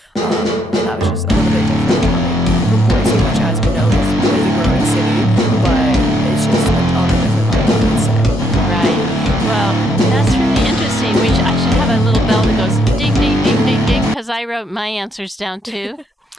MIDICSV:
0, 0, Header, 1, 4, 480
1, 0, Start_track
1, 0, Key_signature, -1, "minor"
1, 0, Tempo, 578592
1, 1078, Time_signature, 4, 2, 24, 8
1, 11731, End_track
2, 0, Start_track
2, 0, Title_t, "Distorted electric guitar"
2, 0, Program_c, 0, 30
2, 1080, Note_on_c, 0, 38, 101
2, 1084, Note_on_c, 0, 45, 94
2, 1090, Note_on_c, 0, 50, 114
2, 1675, Note_off_c, 0, 38, 0
2, 1677, Note_off_c, 0, 45, 0
2, 1680, Note_off_c, 0, 50, 0
2, 1683, Note_on_c, 0, 41, 96
2, 1692, Note_on_c, 0, 48, 90
2, 1696, Note_on_c, 0, 53, 105
2, 2157, Note_off_c, 0, 41, 0
2, 2161, Note_off_c, 0, 48, 0
2, 2163, Note_off_c, 0, 53, 0
2, 2170, Note_on_c, 0, 45, 68
2, 2171, Note_on_c, 0, 38, 66
2, 2359, Note_off_c, 0, 45, 0
2, 2360, Note_off_c, 0, 38, 0
2, 2401, Note_on_c, 0, 43, 98
2, 2408, Note_on_c, 0, 50, 93
2, 2516, Note_off_c, 0, 43, 0
2, 2519, Note_off_c, 0, 50, 0
2, 2532, Note_on_c, 0, 38, 69
2, 2532, Note_on_c, 0, 45, 77
2, 2637, Note_off_c, 0, 38, 0
2, 2642, Note_off_c, 0, 45, 0
2, 2647, Note_on_c, 0, 38, 95
2, 2652, Note_on_c, 0, 45, 104
2, 2759, Note_off_c, 0, 38, 0
2, 2762, Note_off_c, 0, 45, 0
2, 2768, Note_on_c, 0, 38, 67
2, 2776, Note_on_c, 0, 45, 68
2, 2959, Note_off_c, 0, 38, 0
2, 2963, Note_off_c, 0, 45, 0
2, 3136, Note_on_c, 0, 38, 61
2, 3142, Note_on_c, 0, 45, 68
2, 3241, Note_off_c, 0, 38, 0
2, 3245, Note_on_c, 0, 43, 86
2, 3249, Note_off_c, 0, 45, 0
2, 3252, Note_on_c, 0, 50, 93
2, 3258, Note_on_c, 0, 55, 99
2, 3479, Note_off_c, 0, 43, 0
2, 3483, Note_off_c, 0, 50, 0
2, 3486, Note_off_c, 0, 55, 0
2, 3486, Note_on_c, 0, 38, 104
2, 3493, Note_on_c, 0, 45, 107
2, 3502, Note_on_c, 0, 50, 108
2, 3839, Note_off_c, 0, 38, 0
2, 3843, Note_on_c, 0, 48, 98
2, 3844, Note_off_c, 0, 45, 0
2, 3848, Note_off_c, 0, 50, 0
2, 3854, Note_on_c, 0, 55, 95
2, 3958, Note_off_c, 0, 48, 0
2, 3964, Note_off_c, 0, 55, 0
2, 3966, Note_on_c, 0, 38, 94
2, 3974, Note_on_c, 0, 45, 100
2, 3982, Note_on_c, 0, 50, 122
2, 4320, Note_off_c, 0, 38, 0
2, 4321, Note_off_c, 0, 45, 0
2, 4328, Note_off_c, 0, 50, 0
2, 4331, Note_on_c, 0, 38, 72
2, 4331, Note_on_c, 0, 45, 83
2, 4438, Note_off_c, 0, 38, 0
2, 4442, Note_off_c, 0, 45, 0
2, 4448, Note_on_c, 0, 38, 67
2, 4452, Note_on_c, 0, 45, 65
2, 4559, Note_off_c, 0, 38, 0
2, 4560, Note_off_c, 0, 45, 0
2, 4569, Note_on_c, 0, 38, 68
2, 4570, Note_on_c, 0, 45, 81
2, 4683, Note_off_c, 0, 38, 0
2, 4686, Note_on_c, 0, 48, 78
2, 4687, Note_off_c, 0, 45, 0
2, 4690, Note_on_c, 0, 55, 89
2, 4698, Note_on_c, 0, 60, 103
2, 4920, Note_off_c, 0, 48, 0
2, 4922, Note_off_c, 0, 55, 0
2, 4926, Note_off_c, 0, 60, 0
2, 4926, Note_on_c, 0, 38, 99
2, 4931, Note_on_c, 0, 45, 108
2, 4937, Note_on_c, 0, 50, 105
2, 5516, Note_off_c, 0, 38, 0
2, 5519, Note_on_c, 0, 41, 93
2, 5522, Note_off_c, 0, 45, 0
2, 5525, Note_on_c, 0, 48, 97
2, 5526, Note_off_c, 0, 50, 0
2, 5531, Note_on_c, 0, 53, 108
2, 5997, Note_off_c, 0, 41, 0
2, 6000, Note_off_c, 0, 48, 0
2, 6002, Note_on_c, 0, 38, 65
2, 6003, Note_off_c, 0, 53, 0
2, 6004, Note_on_c, 0, 45, 77
2, 6197, Note_off_c, 0, 38, 0
2, 6198, Note_off_c, 0, 45, 0
2, 6234, Note_on_c, 0, 43, 98
2, 6241, Note_on_c, 0, 50, 117
2, 6354, Note_off_c, 0, 43, 0
2, 6358, Note_off_c, 0, 50, 0
2, 6364, Note_on_c, 0, 38, 79
2, 6365, Note_on_c, 0, 45, 81
2, 6470, Note_off_c, 0, 38, 0
2, 6477, Note_off_c, 0, 45, 0
2, 6480, Note_on_c, 0, 38, 102
2, 6487, Note_on_c, 0, 45, 101
2, 6589, Note_off_c, 0, 38, 0
2, 6596, Note_off_c, 0, 45, 0
2, 6599, Note_on_c, 0, 38, 55
2, 6606, Note_on_c, 0, 45, 64
2, 6795, Note_off_c, 0, 38, 0
2, 6799, Note_off_c, 0, 45, 0
2, 6960, Note_on_c, 0, 38, 64
2, 6961, Note_on_c, 0, 45, 72
2, 7077, Note_off_c, 0, 38, 0
2, 7080, Note_on_c, 0, 43, 97
2, 7083, Note_off_c, 0, 45, 0
2, 7086, Note_on_c, 0, 50, 93
2, 7092, Note_on_c, 0, 55, 98
2, 7316, Note_off_c, 0, 43, 0
2, 7319, Note_off_c, 0, 50, 0
2, 7322, Note_off_c, 0, 55, 0
2, 7324, Note_on_c, 0, 38, 101
2, 7328, Note_on_c, 0, 45, 89
2, 7334, Note_on_c, 0, 50, 103
2, 7673, Note_off_c, 0, 38, 0
2, 7677, Note_on_c, 0, 48, 84
2, 7679, Note_off_c, 0, 45, 0
2, 7682, Note_off_c, 0, 50, 0
2, 7685, Note_on_c, 0, 55, 97
2, 7794, Note_off_c, 0, 48, 0
2, 7798, Note_off_c, 0, 55, 0
2, 7799, Note_on_c, 0, 38, 89
2, 7803, Note_on_c, 0, 45, 102
2, 7811, Note_on_c, 0, 50, 115
2, 8154, Note_off_c, 0, 38, 0
2, 8156, Note_off_c, 0, 45, 0
2, 8160, Note_off_c, 0, 50, 0
2, 8169, Note_on_c, 0, 38, 81
2, 8172, Note_on_c, 0, 45, 74
2, 8281, Note_off_c, 0, 38, 0
2, 8284, Note_off_c, 0, 45, 0
2, 8291, Note_on_c, 0, 38, 64
2, 8294, Note_on_c, 0, 45, 72
2, 8395, Note_off_c, 0, 38, 0
2, 8398, Note_off_c, 0, 45, 0
2, 8405, Note_on_c, 0, 38, 65
2, 8408, Note_on_c, 0, 45, 76
2, 8517, Note_off_c, 0, 38, 0
2, 8520, Note_on_c, 0, 48, 83
2, 8522, Note_off_c, 0, 45, 0
2, 8525, Note_on_c, 0, 55, 73
2, 8532, Note_on_c, 0, 60, 79
2, 8754, Note_off_c, 0, 48, 0
2, 8757, Note_off_c, 0, 55, 0
2, 8758, Note_on_c, 0, 38, 92
2, 8760, Note_off_c, 0, 60, 0
2, 8765, Note_on_c, 0, 45, 100
2, 8770, Note_on_c, 0, 50, 114
2, 9352, Note_off_c, 0, 38, 0
2, 9355, Note_off_c, 0, 45, 0
2, 9357, Note_off_c, 0, 50, 0
2, 9357, Note_on_c, 0, 41, 107
2, 9367, Note_on_c, 0, 48, 106
2, 9372, Note_on_c, 0, 53, 103
2, 9830, Note_off_c, 0, 41, 0
2, 9835, Note_off_c, 0, 48, 0
2, 9838, Note_off_c, 0, 53, 0
2, 9843, Note_on_c, 0, 38, 64
2, 9850, Note_on_c, 0, 45, 66
2, 10032, Note_off_c, 0, 38, 0
2, 10036, Note_off_c, 0, 45, 0
2, 10085, Note_on_c, 0, 43, 89
2, 10091, Note_on_c, 0, 50, 109
2, 10194, Note_off_c, 0, 43, 0
2, 10197, Note_off_c, 0, 50, 0
2, 10204, Note_on_c, 0, 38, 69
2, 10211, Note_on_c, 0, 45, 73
2, 10310, Note_off_c, 0, 38, 0
2, 10319, Note_off_c, 0, 45, 0
2, 10320, Note_on_c, 0, 38, 95
2, 10329, Note_on_c, 0, 45, 92
2, 10431, Note_off_c, 0, 38, 0
2, 10435, Note_off_c, 0, 45, 0
2, 10444, Note_on_c, 0, 38, 57
2, 10450, Note_on_c, 0, 45, 68
2, 10632, Note_off_c, 0, 38, 0
2, 10635, Note_off_c, 0, 45, 0
2, 10802, Note_on_c, 0, 38, 67
2, 10809, Note_on_c, 0, 45, 68
2, 10912, Note_off_c, 0, 38, 0
2, 10916, Note_on_c, 0, 43, 92
2, 10919, Note_off_c, 0, 45, 0
2, 10922, Note_on_c, 0, 50, 104
2, 10927, Note_on_c, 0, 55, 105
2, 11147, Note_off_c, 0, 43, 0
2, 11150, Note_off_c, 0, 50, 0
2, 11153, Note_off_c, 0, 55, 0
2, 11153, Note_on_c, 0, 38, 93
2, 11159, Note_on_c, 0, 45, 106
2, 11164, Note_on_c, 0, 50, 105
2, 11504, Note_off_c, 0, 38, 0
2, 11507, Note_off_c, 0, 45, 0
2, 11510, Note_off_c, 0, 50, 0
2, 11517, Note_on_c, 0, 48, 90
2, 11523, Note_on_c, 0, 55, 99
2, 11627, Note_off_c, 0, 48, 0
2, 11630, Note_off_c, 0, 55, 0
2, 11632, Note_on_c, 0, 38, 96
2, 11640, Note_on_c, 0, 45, 109
2, 11646, Note_on_c, 0, 50, 115
2, 11731, Note_off_c, 0, 38, 0
2, 11731, Note_off_c, 0, 45, 0
2, 11731, Note_off_c, 0, 50, 0
2, 11731, End_track
3, 0, Start_track
3, 0, Title_t, "Fingered electric bass"
3, 0, Program_c, 1, 33
3, 1080, Note_on_c, 1, 26, 90
3, 1649, Note_off_c, 1, 26, 0
3, 1682, Note_on_c, 1, 29, 94
3, 2130, Note_off_c, 1, 29, 0
3, 2173, Note_on_c, 1, 26, 81
3, 2393, Note_off_c, 1, 26, 0
3, 2407, Note_on_c, 1, 31, 85
3, 2518, Note_off_c, 1, 31, 0
3, 2534, Note_on_c, 1, 26, 84
3, 2641, Note_off_c, 1, 26, 0
3, 2651, Note_on_c, 1, 26, 94
3, 2760, Note_off_c, 1, 26, 0
3, 2775, Note_on_c, 1, 26, 89
3, 2994, Note_off_c, 1, 26, 0
3, 3126, Note_on_c, 1, 26, 79
3, 3238, Note_off_c, 1, 26, 0
3, 3255, Note_on_c, 1, 31, 97
3, 3475, Note_off_c, 1, 31, 0
3, 3497, Note_on_c, 1, 26, 101
3, 3828, Note_off_c, 1, 26, 0
3, 3851, Note_on_c, 1, 36, 99
3, 3961, Note_off_c, 1, 36, 0
3, 3972, Note_on_c, 1, 26, 103
3, 4305, Note_off_c, 1, 26, 0
3, 4332, Note_on_c, 1, 26, 87
3, 4442, Note_off_c, 1, 26, 0
3, 4455, Note_on_c, 1, 26, 84
3, 4564, Note_off_c, 1, 26, 0
3, 4575, Note_on_c, 1, 26, 81
3, 4684, Note_off_c, 1, 26, 0
3, 4691, Note_on_c, 1, 36, 98
3, 4913, Note_off_c, 1, 36, 0
3, 4928, Note_on_c, 1, 26, 106
3, 5495, Note_off_c, 1, 26, 0
3, 5524, Note_on_c, 1, 29, 97
3, 5973, Note_off_c, 1, 29, 0
3, 6007, Note_on_c, 1, 26, 81
3, 6231, Note_off_c, 1, 26, 0
3, 6243, Note_on_c, 1, 31, 101
3, 6357, Note_off_c, 1, 31, 0
3, 6362, Note_on_c, 1, 26, 86
3, 6477, Note_off_c, 1, 26, 0
3, 6483, Note_on_c, 1, 26, 107
3, 6597, Note_off_c, 1, 26, 0
3, 6603, Note_on_c, 1, 26, 94
3, 6828, Note_off_c, 1, 26, 0
3, 6960, Note_on_c, 1, 26, 74
3, 7075, Note_off_c, 1, 26, 0
3, 7083, Note_on_c, 1, 31, 89
3, 7308, Note_off_c, 1, 31, 0
3, 7322, Note_on_c, 1, 26, 94
3, 7658, Note_off_c, 1, 26, 0
3, 7682, Note_on_c, 1, 36, 95
3, 7795, Note_off_c, 1, 36, 0
3, 7806, Note_on_c, 1, 26, 106
3, 8140, Note_off_c, 1, 26, 0
3, 8162, Note_on_c, 1, 26, 74
3, 8275, Note_off_c, 1, 26, 0
3, 8284, Note_on_c, 1, 26, 82
3, 8396, Note_off_c, 1, 26, 0
3, 8406, Note_on_c, 1, 26, 84
3, 8516, Note_off_c, 1, 26, 0
3, 8522, Note_on_c, 1, 36, 110
3, 8745, Note_off_c, 1, 36, 0
3, 8764, Note_on_c, 1, 26, 99
3, 9328, Note_off_c, 1, 26, 0
3, 9362, Note_on_c, 1, 29, 94
3, 9807, Note_off_c, 1, 29, 0
3, 9841, Note_on_c, 1, 26, 84
3, 10062, Note_off_c, 1, 26, 0
3, 10077, Note_on_c, 1, 31, 90
3, 10189, Note_off_c, 1, 31, 0
3, 10201, Note_on_c, 1, 26, 86
3, 10310, Note_off_c, 1, 26, 0
3, 10317, Note_on_c, 1, 26, 87
3, 10428, Note_off_c, 1, 26, 0
3, 10439, Note_on_c, 1, 26, 94
3, 10660, Note_off_c, 1, 26, 0
3, 10798, Note_on_c, 1, 26, 67
3, 10908, Note_off_c, 1, 26, 0
3, 10914, Note_on_c, 1, 31, 99
3, 11136, Note_off_c, 1, 31, 0
3, 11158, Note_on_c, 1, 26, 91
3, 11489, Note_off_c, 1, 26, 0
3, 11509, Note_on_c, 1, 36, 101
3, 11621, Note_off_c, 1, 36, 0
3, 11637, Note_on_c, 1, 26, 106
3, 11731, Note_off_c, 1, 26, 0
3, 11731, End_track
4, 0, Start_track
4, 0, Title_t, "Drums"
4, 129, Note_on_c, 9, 38, 61
4, 211, Note_off_c, 9, 38, 0
4, 250, Note_on_c, 9, 38, 75
4, 333, Note_off_c, 9, 38, 0
4, 369, Note_on_c, 9, 38, 73
4, 452, Note_off_c, 9, 38, 0
4, 605, Note_on_c, 9, 38, 93
4, 688, Note_off_c, 9, 38, 0
4, 836, Note_on_c, 9, 45, 88
4, 919, Note_off_c, 9, 45, 0
4, 1077, Note_on_c, 9, 46, 65
4, 1078, Note_on_c, 9, 36, 118
4, 1160, Note_off_c, 9, 46, 0
4, 1161, Note_off_c, 9, 36, 0
4, 1561, Note_on_c, 9, 46, 60
4, 1572, Note_on_c, 9, 38, 121
4, 1644, Note_off_c, 9, 46, 0
4, 1655, Note_off_c, 9, 38, 0
4, 1682, Note_on_c, 9, 36, 117
4, 1765, Note_off_c, 9, 36, 0
4, 2045, Note_on_c, 9, 36, 100
4, 2046, Note_on_c, 9, 46, 63
4, 2128, Note_off_c, 9, 36, 0
4, 2129, Note_off_c, 9, 46, 0
4, 2405, Note_on_c, 9, 36, 110
4, 2488, Note_off_c, 9, 36, 0
4, 2525, Note_on_c, 9, 46, 63
4, 2536, Note_on_c, 9, 38, 127
4, 2608, Note_off_c, 9, 46, 0
4, 2619, Note_off_c, 9, 38, 0
4, 2648, Note_on_c, 9, 36, 104
4, 2731, Note_off_c, 9, 36, 0
4, 3011, Note_on_c, 9, 36, 104
4, 3017, Note_on_c, 9, 46, 71
4, 3094, Note_off_c, 9, 36, 0
4, 3100, Note_off_c, 9, 46, 0
4, 3253, Note_on_c, 9, 36, 102
4, 3336, Note_off_c, 9, 36, 0
4, 3502, Note_on_c, 9, 46, 63
4, 3513, Note_on_c, 9, 38, 118
4, 3585, Note_off_c, 9, 46, 0
4, 3595, Note_off_c, 9, 38, 0
4, 3853, Note_on_c, 9, 36, 97
4, 3936, Note_off_c, 9, 36, 0
4, 3979, Note_on_c, 9, 46, 56
4, 4061, Note_off_c, 9, 46, 0
4, 4452, Note_on_c, 9, 46, 54
4, 4463, Note_on_c, 9, 38, 109
4, 4535, Note_off_c, 9, 46, 0
4, 4546, Note_off_c, 9, 38, 0
4, 4690, Note_on_c, 9, 36, 106
4, 4773, Note_off_c, 9, 36, 0
4, 4929, Note_on_c, 9, 36, 118
4, 4933, Note_on_c, 9, 46, 61
4, 5012, Note_off_c, 9, 36, 0
4, 5016, Note_off_c, 9, 46, 0
4, 5405, Note_on_c, 9, 46, 58
4, 5415, Note_on_c, 9, 38, 119
4, 5488, Note_off_c, 9, 46, 0
4, 5498, Note_off_c, 9, 38, 0
4, 5525, Note_on_c, 9, 36, 109
4, 5608, Note_off_c, 9, 36, 0
4, 5884, Note_on_c, 9, 36, 107
4, 5885, Note_on_c, 9, 46, 68
4, 5967, Note_off_c, 9, 36, 0
4, 5968, Note_off_c, 9, 46, 0
4, 6244, Note_on_c, 9, 36, 115
4, 6327, Note_off_c, 9, 36, 0
4, 6361, Note_on_c, 9, 46, 68
4, 6372, Note_on_c, 9, 38, 119
4, 6444, Note_off_c, 9, 46, 0
4, 6455, Note_off_c, 9, 38, 0
4, 6483, Note_on_c, 9, 36, 93
4, 6566, Note_off_c, 9, 36, 0
4, 6840, Note_on_c, 9, 46, 70
4, 6842, Note_on_c, 9, 36, 105
4, 6923, Note_off_c, 9, 46, 0
4, 6925, Note_off_c, 9, 36, 0
4, 7081, Note_on_c, 9, 36, 97
4, 7164, Note_off_c, 9, 36, 0
4, 7319, Note_on_c, 9, 46, 59
4, 7330, Note_on_c, 9, 38, 122
4, 7402, Note_off_c, 9, 46, 0
4, 7413, Note_off_c, 9, 38, 0
4, 7682, Note_on_c, 9, 36, 90
4, 7764, Note_off_c, 9, 36, 0
4, 7794, Note_on_c, 9, 46, 58
4, 7877, Note_off_c, 9, 46, 0
4, 8278, Note_on_c, 9, 46, 68
4, 8289, Note_on_c, 9, 38, 104
4, 8361, Note_off_c, 9, 46, 0
4, 8372, Note_off_c, 9, 38, 0
4, 8522, Note_on_c, 9, 36, 99
4, 8605, Note_off_c, 9, 36, 0
4, 8762, Note_on_c, 9, 36, 117
4, 8763, Note_on_c, 9, 49, 113
4, 8845, Note_off_c, 9, 36, 0
4, 8846, Note_off_c, 9, 49, 0
4, 9239, Note_on_c, 9, 46, 68
4, 9249, Note_on_c, 9, 38, 118
4, 9322, Note_off_c, 9, 46, 0
4, 9332, Note_off_c, 9, 38, 0
4, 9362, Note_on_c, 9, 36, 116
4, 9445, Note_off_c, 9, 36, 0
4, 9720, Note_on_c, 9, 46, 60
4, 9721, Note_on_c, 9, 36, 107
4, 9803, Note_off_c, 9, 46, 0
4, 9804, Note_off_c, 9, 36, 0
4, 10078, Note_on_c, 9, 36, 117
4, 10161, Note_off_c, 9, 36, 0
4, 10196, Note_on_c, 9, 46, 64
4, 10207, Note_on_c, 9, 38, 120
4, 10279, Note_off_c, 9, 46, 0
4, 10290, Note_off_c, 9, 38, 0
4, 10316, Note_on_c, 9, 36, 105
4, 10399, Note_off_c, 9, 36, 0
4, 10671, Note_on_c, 9, 46, 61
4, 10675, Note_on_c, 9, 36, 118
4, 10754, Note_off_c, 9, 46, 0
4, 10758, Note_off_c, 9, 36, 0
4, 10913, Note_on_c, 9, 36, 109
4, 10996, Note_off_c, 9, 36, 0
4, 11151, Note_on_c, 9, 46, 67
4, 11162, Note_on_c, 9, 38, 125
4, 11234, Note_off_c, 9, 46, 0
4, 11245, Note_off_c, 9, 38, 0
4, 11511, Note_on_c, 9, 36, 102
4, 11594, Note_off_c, 9, 36, 0
4, 11633, Note_on_c, 9, 46, 63
4, 11716, Note_off_c, 9, 46, 0
4, 11731, End_track
0, 0, End_of_file